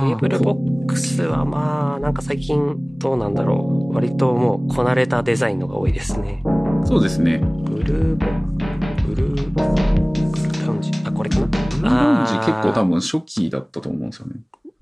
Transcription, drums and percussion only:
5.87 kick, closed hi-hat
6.09 snare
6.26 closed hi-hat
6.48 snare
6.65 snare, closed hi-hat
6.85 kick
7.04 closed hi-hat
7.42 kick, closed hi-hat
7.82 closed hi-hat
8.02 kick
8.21 snare, closed hi-hat
8.60 snare, closed hi-hat
8.82 snare
8.98 kick, closed hi-hat
9.19 kick
9.37 closed hi-hat
9.58 closed hi-hat
9.77 snare, closed hi-hat
9.97 kick
10.15 closed hi-hat
10.36 closed hi-hat
10.54 closed hi-hat
10.93 closed hi-hat
11.32 closed hi-hat
11.53 snare
11.71 closed hi-hat

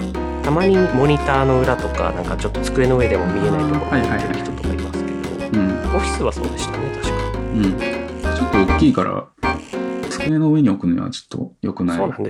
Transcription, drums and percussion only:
0.00 high conga, short guiro, claves
0.14 high bongo, high conga, high timbale, long guiro
0.29 high conga
0.44 high bongo, high conga, high timbale, short guiro, claves
0.60 short guiro
0.74 high bongo, high conga, high timbale, long guiro, claves
0.89 high conga, high timbale
1.04 high bongo, low bongo, high conga, short guiro
1.19 high conga, high timbale, short guiro
1.34 high bongo, high conga, high timbale, long guiro, claves
1.49 high bongo, high conga
1.64 high bongo, high conga, high timbale, short guiro
1.79 high conga, short guiro
1.94 high bongo, high conga, high timbale, claves
2.09 high bongo, high conga
2.24 high bongo, low bongo, high conga, high timbale, low timbale, short guiro
2.39 high bongo, high conga, high timbale, short guiro, claves
2.55 high bongo, high conga, high timbale, long guiro
2.69 high conga
2.84 high bongo, high conga, high timbale, short guiro, claves
2.99 short guiro
3.14 high bongo, high conga, high timbale, long guiro, claves
3.29 high conga, high timbale
3.44 high bongo, low bongo, high conga, low timbale, short guiro
3.59 high conga, high timbale, short guiro
3.74 high bongo, high conga, high timbale, long guiro, claves
3.89 high bongo, high conga
4.04 high bongo, high conga, high timbale, short guiro
4.19 high conga, short guiro
4.34 high bongo, high conga, high timbale, long guiro, claves
4.49 high bongo, high conga
4.64 high bongo, low bongo, high conga, high timbale, low timbale, short guiro
4.79 high bongo, high conga, high timbale, short guiro, claves
4.94 high bongo, high conga, high timbale, long guiro
5.09 high conga
5.24 high bongo, high conga, high timbale, short guiro, claves
5.39 short guiro
5.54 high bongo, high conga, high timbale, long guiro, claves
5.69 high conga, high timbale
5.84 high bongo, low bongo, high conga, low timbale, short guiro
5.99 high conga, high timbale, short guiro
6.14 high bongo, high conga, high timbale, long guiro, claves
6.28 high bongo, high conga
6.43 high bongo, high conga, high timbale, short guiro
6.59 high conga, short guiro
6.74 high bongo, high conga, high timbale, long guiro, claves
6.89 high bongo, high conga
7.04 high bongo, low bongo, high conga, high timbale, low timbale, short guiro
7.19 high bongo, high conga, high timbale, short guiro, claves
7.34 high bongo, high conga, high timbale, long guiro
7.49 high conga
7.63 high bongo, high conga, high timbale, short guiro, claves
7.78 short guiro
7.93 high bongo, high conga, high timbale, long guiro, claves
8.08 high conga, high timbale
8.23 high bongo, low bongo, high conga, low timbale, short guiro
8.38 high conga, high timbale, short guiro
8.53 low bongo, high conga, high timbale, long guiro, claves
8.68 low bongo, high conga, high timbale, long guiro, claves
9.43 low bongo, high conga, high timbale, long guiro, claves
9.73 high bongo, high conga, high timbale, long guiro
9.88 high conga
10.03 high bongo, high conga, high timbale, short guiro, claves
10.18 short guiro

